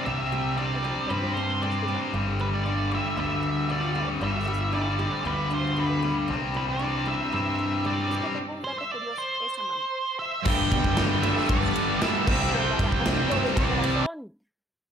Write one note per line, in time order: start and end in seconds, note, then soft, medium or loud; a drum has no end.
0.00 0.32 G3 medium
0.00 1.09 C4 medium
0.00 0.57 D4 medium
0.00 0.84 E4 medium
0.05 0.91 C2 medium
0.05 0.56 C3 medium
0.05 1.36 C3 medium
0.05 0.57 G3 medium
0.05 0.57 C4 medium
0.05 0.54 E5 medium
0.32 0.84 G3 medium
0.57 0.82 C3 medium
0.57 0.83 G3 medium
0.57 0.83 C4 medium
0.57 1.36 D4 medium
0.57 1.11 D5 medium
0.83 1.09 C3 medium
0.83 1.10 G3 medium
0.83 2.39 G3 medium
0.83 1.10 C4 medium
1.09 1.95 G2 medium
1.09 1.61 C3 medium
1.09 1.62 G3 loud
1.09 1.87 C4 medium
1.09 1.62 C4 medium
1.09 1.34 B4 medium
1.34 2.65 D4 medium
1.34 1.62 C5 medium
1.62 1.87 C3 medium
1.62 1.89 G3 medium
1.62 1.88 C4 medium
1.62 2.14 E4 medium
1.62 1.98 D5 medium
1.88 2.12 C3 medium
1.88 2.15 G3 medium
1.88 2.14 C4 medium
1.88 2.13 C4 medium
2.13 2.98 G1 medium
2.13 3.44 G2 medium
2.13 2.65 G2 medium
2.13 2.65 D3 medium
2.13 2.66 G3 medium
2.40 2.91 G3 medium
2.40 2.46 B4 medium
2.54 2.90 D5 medium
2.65 2.91 G2 medium
2.65 2.91 D3 medium
2.65 2.92 G3 medium
2.65 3.42 D4 medium
2.91 3.15 G2 medium
2.91 3.16 D3 medium
2.91 4.47 G3 medium
2.91 3.18 G3 medium
2.91 3.17 E5 medium
3.16 4.03 D2 medium
3.16 3.67 G2 medium
3.16 3.68 D3 medium
3.16 3.69 G3 medium
3.16 3.94 B3 medium
3.16 3.71 E5 medium
3.43 4.72 D4 medium
3.68 3.93 G2 medium
3.68 3.94 D3 medium
3.68 3.95 G3 medium
3.68 5.76 G4 medium
3.68 4.07 D5 medium
3.94 4.19 G2 medium
3.94 4.20 D3 medium
3.94 4.22 G3 medium
3.94 5.24 B3 medium
4.20 5.06 G1 medium
4.20 4.71 G2 medium
4.20 5.51 G2 medium
4.20 4.72 D3 medium
4.20 4.73 G3 medium
4.20 4.71 E5 loud
4.47 4.99 G3 medium
4.72 4.97 G2 medium
4.72 4.98 D3 medium
4.72 4.99 G3 medium
4.72 5.50 D4 medium
4.72 5.22 D5 medium
4.98 5.23 G2 medium
4.98 5.23 D3 medium
4.98 6.54 G3 medium
4.98 5.25 G3 medium
5.24 6.11 D2 medium
5.24 5.75 G2 medium
5.24 5.76 D3 medium
5.24 5.77 G3 medium
5.24 6.01 B3 medium
5.24 5.53 B4 medium
5.51 6.31 D4 medium
5.51 5.77 C5 medium
5.76 6.02 G2 medium
5.76 6.03 D3 medium
5.76 6.04 G3 medium
5.76 7.84 G4 medium
5.76 6.15 B4 medium
6.03 6.28 G2 medium
6.03 6.28 D3 medium
6.03 6.29 G3 medium
6.03 6.29 B3 medium
6.28 7.15 C2 medium
6.28 7.59 C3 medium
6.28 6.79 C3 medium
6.28 6.80 G3 loud
6.28 6.81 C4 medium
6.54 7.05 E3 medium
6.54 6.62 B4 medium
6.69 7.08 D5 medium
6.79 7.06 C3 medium
6.79 7.06 G3 medium
6.79 7.07 C4 medium
6.79 7.58 D4 medium
7.06 7.32 C3 medium
7.06 8.37 E3 medium
7.06 7.33 G3 medium
7.06 7.33 C4 medium
7.06 7.33 E5 medium
7.32 8.19 G2 medium
7.32 7.84 C3 medium
7.32 8.10 G3 medium
7.32 7.84 G3 medium
7.32 7.85 C4 medium
7.32 7.86 E5 medium
7.59 8.37 D4 medium
7.85 8.10 C3 medium
7.85 8.11 G3 medium
7.85 8.12 C4 medium
7.85 8.37 G4 medium
7.85 8.22 D5 medium
8.11 8.36 C3 medium
8.11 8.37 G3 medium
8.11 8.36 G3 medium
8.11 8.37 C4 medium
8.64 8.76 C5 medium
8.78 8.91 E5 medium
8.91 9.17 D5 medium
9.18 10.17 C5 medium
10.19 10.46 E5 medium
10.43 10.96 G2 medium
10.43 10.67 G2 loud
10.43 10.96 D3 medium
10.43 10.98 G3 loud
10.43 12.24 D4 medium
10.43 14.06 G4 medium
10.43 12.24 B4 medium
10.43 14.06 G5 medium
10.43 10.84 G5 loud
10.43 kick loud
10.43 crash loud
10.47 11.22 B3 loud
10.47 11.20 D4 loud
10.72 10.82 B2 loud
10.72 kick medium
10.72 ride medium
10.84 11.38 G2 loud
10.84 11.21 G5 medium
10.84 kick loud
10.97 11.21 G2 loud
10.97 11.22 D3 medium
10.97 11.23 G3 loud
10.97 snare loud
10.97 ride loud
11.21 11.47 G2 medium
11.21 11.48 D3 medium
11.21 11.49 G3 medium
11.21 11.99 B3 medium
11.21 11.99 D4 medium
11.21 11.50 E5 medium
11.21 ride medium
11.37 snare soft
11.49 12.00 G2 loud
11.49 11.71 G2 medium
11.49 12.00 D3 loud
11.49 12.01 G3 loud
11.49 12.02 D5 medium
11.49 kick loud
11.49 ride loud
11.76 ride medium
12.01 12.25 G2 medium
12.01 12.26 D3 medium
12.01 12.26 G3 loud
12.01 12.26 B3 medium
12.01 12.27 D4 medium
12.01 12.26 E5 medium
12.01 snare loud
12.01 ride loud
12.27 12.70 C2 medium
12.27 12.51 C3 medium
12.27 12.52 G3 medium
12.27 12.53 C4 loud
12.27 14.06 E4 medium
12.27 13.05 E4 medium
12.27 14.06 C5 medium
12.27 12.54 E5 medium
12.27 kick loud
12.27 crash loud
12.53 13.04 C3 loud
12.53 13.04 G3 loud
12.53 13.05 C4 loud
12.53 12.90 G5 loud
12.79 12.90 G2 loud
12.79 kick loud
12.79 ride medium
12.92 13.24 C2 loud
12.92 13.28 G5 loud
12.92 kick medium
13.05 13.29 C3 medium
13.05 13.30 G3 medium
13.05 13.31 C4 loud
13.05 13.80 E4 medium
13.05 snare loud
13.05 ride loud
13.30 13.42 G2 medium
13.30 13.55 C3 medium
13.30 13.56 G3 medium
13.30 13.56 C4 medium
13.30 13.38 E5 medium
13.30 ride medium
13.45 snare soft
13.56 14.06 C2 medium
13.56 14.06 C3 loud
13.56 14.06 G3 loud
13.56 14.06 C4 loud
13.56 14.05 D5 medium
13.56 kick loud
13.56 ride loud
13.81 14.06 C3 medium
13.81 14.06 G3 medium
13.81 14.06 C4 medium
13.81 14.06 E4 medium
13.81 ride medium